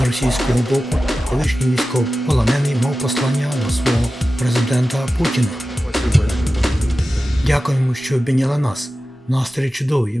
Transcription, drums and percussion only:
0.05 closed hi-hat, ride
0.14 snare
0.22 closed hi-hat
0.40 snare, closed hi-hat, ride
0.48 snare
0.57 snare, closed hi-hat, ride
0.65 snare, ride
0.70 snare, ride
0.74 closed hi-hat, ride
0.83 snare
0.91 kick, closed hi-hat, ride
1.01 snare
1.09 snare, closed hi-hat, ride
1.18 kick
1.26 closed hi-hat, ride
1.44 kick, closed hi-hat, ride
1.61 closed hi-hat, ride
1.78 snare, closed hi-hat, ride
1.96 closed hi-hat, ride
2.05 snare
2.13 closed hi-hat, ride
2.30 kick, closed hi-hat, ride
2.39 snare
2.47 snare, closed hi-hat, ride
2.65 closed hi-hat, ride
2.74 snare
2.82 closed hi-hat, ride
2.91 snare
3.00 closed hi-hat, ride
3.17 snare, closed hi-hat, ride
3.26 snare
3.34 closed hi-hat, ride
3.52 snare, closed hi-hat, ride
3.55 snare, ride
3.61 snare, ride
3.65 snare, ride
3.69 kick, closed hi-hat, ride
3.78 snare
3.86 snare, closed hi-hat, open hi-hat
3.95 kick
4.04 closed hi-hat, ride
4.12 snare
4.21 kick, closed hi-hat, ride
4.39 closed hi-hat, ride
4.56 snare, closed hi-hat, ride
4.73 closed hi-hat, ride
4.82 snare
4.90 closed hi-hat, ride
5.08 kick, closed hi-hat, ride
5.17 snare
5.25 snare, closed hi-hat, ride
5.43 closed hi-hat, ride
5.51 snare
5.60 closed hi-hat, ride
5.69 snare
5.77 kick, closed hi-hat, ride
5.95 snare, closed hi-hat, ride
6.03 snare
6.12 closed hi-hat, ride
6.29 snare, closed hi-hat, ride
6.46 kick, closed hi-hat, ride
6.54 snare, ride
6.64 snare, closed hi-hat
6.72 kick, ride
6.81 closed hi-hat
6.90 ride
6.99 kick, crash

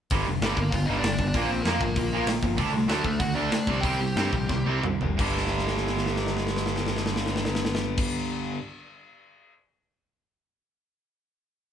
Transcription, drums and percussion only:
0.10 kick, open hi-hat
0.42 snare, open hi-hat
0.57 kick
0.72 kick, open hi-hat
1.04 snare, open hi-hat
1.19 kick
1.34 kick, open hi-hat
1.65 snare, open hi-hat
1.81 kick
1.96 kick, open hi-hat
2.27 snare, open hi-hat
2.43 kick
2.58 kick, open hi-hat
2.89 snare, open hi-hat
3.04 kick
3.20 kick, open hi-hat
3.52 snare, open hi-hat
3.67 kick
3.83 kick, open hi-hat
4.16 snare, open hi-hat
4.33 kick
4.49 kick, snare
4.84 mid tom
5.01 floor tom
5.19 kick, crash
5.37 snare
5.47 snare
5.58 snare
5.67 snare
5.77 snare
5.87 snare
5.97 snare
6.06 snare
6.16 snare
6.26 snare
6.37 snare
6.47 snare
6.56 snare
6.66 snare
6.76 snare
6.87 snare
6.97 snare
7.06 snare
7.16 snare
7.26 snare
7.36 snare
7.45 snare
7.55 snare
7.65 snare
7.75 snare
7.97 kick, crash

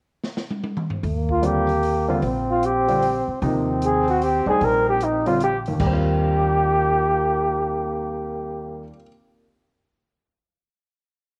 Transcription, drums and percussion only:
0.24 snare
0.37 snare
0.51 high tom
0.64 high tom
0.77 mid tom
0.90 floor tom
1.03 kick, open hi-hat
1.29 kick
1.43 closed hi-hat
1.69 open hi-hat
1.83 open hi-hat
2.22 kick, open hi-hat
2.63 closed hi-hat
2.88 open hi-hat
3.02 open hi-hat
3.42 kick, open hi-hat
3.82 closed hi-hat
4.08 open hi-hat
4.22 open hi-hat
4.61 kick, open hi-hat
5.01 closed hi-hat
5.26 open hi-hat
5.40 closed hi-hat
5.66 open hi-hat
5.80 kick, floor tom, crash

